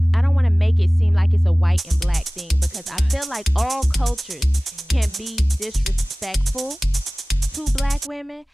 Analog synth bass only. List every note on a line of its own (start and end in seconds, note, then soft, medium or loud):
0.00 1.76 E2 medium
1.90 1.98 C#2 loud
2.02 2.18 G#1 loud
2.50 2.66 C#2 medium
2.98 3.14 C#2 medium
3.46 3.62 C#2 medium
3.82 3.90 C#2 medium
3.94 4.10 G#1 loud
4.42 4.58 C#2 medium
4.90 5.06 C#2 medium
5.38 5.54 C#2 medium
5.74 5.82 F#1 medium
5.86 6.02 E1 loud
6.34 6.50 F#1 medium
6.82 6.98 F#1 medium
7.30 7.46 F#1 medium
7.66 7.74 F#1 loud
7.78 7.94 E1 loud